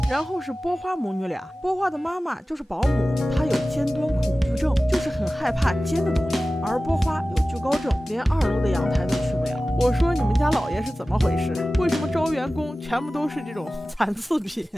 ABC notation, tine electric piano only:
X:1
M:4/4
L:1/16
Q:"Swing 16ths" 1/4=86
K:B
V:1 name="Tine electric piano"
z16 | [B,,B,CAd]2 [D,B,CAc]6 z8 | [E,B,F=Ge]2 [E,B,EGde]6 z8 | [B,,B,CAd]2 [D,B,CAef]6 z8 |
[E,B,F=Ge]2 [E,B,FGe]6 z2 b =g f2 d2 |]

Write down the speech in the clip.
然后是波花母女俩，波花的妈妈就是保姆，她有尖端恐惧症，就是很害怕尖的东西；而波花有惧高症，连二楼的阳台都去不了。我说你们家老爷是怎么回事？为什么招员工全部都是这种 残次品？